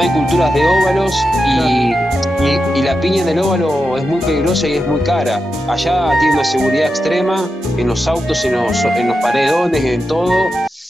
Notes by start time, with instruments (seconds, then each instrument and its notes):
Already playing: nylon-string guitar F3, string section A3 F4 D#5, vibraphone F5 G5 B5
0.02 upright bass C2, nylon-string guitar C4 D#4 A4, flute G5, shaker
0.28 upright bass C2, nylon-string guitar C3, shaker
0.34 flute A5
0.55 nylon-string guitar C4 D#4 A4, flute A#5, shaker
0.81 upright bass C2, shaker
0.87 flute G5
1.08 flute A5, shaker
1.33 upright bass A#1, nylon-string guitar A#3 C#4 G#4 C5, string section C#4 G#4, shaker
1.38 flute G#5
1.59 shaker
1.63 flute G5
1.91 flute F5
2.11 upright bass F2, nylon-string guitar C#4 G#4, shaker
2.16 flute C#5
2.37 upright bass F2, nylon-string guitar F3, vibraphone G5, shaker
2.64 nylon-string guitar C#4 G#4, shaker
2.91 upright bass F2
3.16 vibraphone G#5, shaker
3.43 upright bass G1, nylon-string guitar G3 F4 A#4 C#5, string section A#3 G4 F5, shaker
3.69 shaker
4.21 upright bass C#2, nylon-string guitar F4 B4 D#5, shaker
4.47 upright bass G1, nylon-string guitar G3, string section B3 F4 D#5, shaker
4.73 nylon-string guitar F4 B4 D#5, shaker
5.00 upright bass G2
5.26 vibraphone F5, shaker
5.44 vibraphone A#5
5.52 upright bass C2, nylon-string guitar C4 D#4 A#4 D5, string section C4 D#4, shaker
5.56 string section D5
5.63 vibraphone B4
5.79 vibraphone G4, shaker
6.05 upright bass C2, nylon-string guitar D#4 A#4 D5, flute A#5
6.31 upright bass G2, flute G5, shaker
6.58 upright bass G2, nylon-string guitar G3, flute D#5, shaker
6.84 nylon-string guitar D#4 A#4 D5, shaker
6.88 flute D5
7.11 vibraphone F4
7.37 shaker
7.63 upright bass B1, nylon-string guitar B2 A3 D#4 G#4, string section A3 G#4 C#5, shaker
7.90 shaker
8.15 upright bass B1, shaker
8.21 flute D#5
8.42 upright bass F#2, shaker
8.68 upright bass F#2, nylon-string guitar F#3 A3 D#4 G#4, shaker
8.72 flute F5
8.95 flute F#5, shaker
9.21 flute G#5, shaker
9.47 shaker
9.73 upright bass A#1, nylon-string guitar A#3 D4 F4 A4, string section A#3 A4 D5, shaker
10.00 shaker
10.25 upright bass A#1, nylon-string guitar D4 F4 A4, flute A#5, shaker
10.52 upright bass F2, flute G5, shaker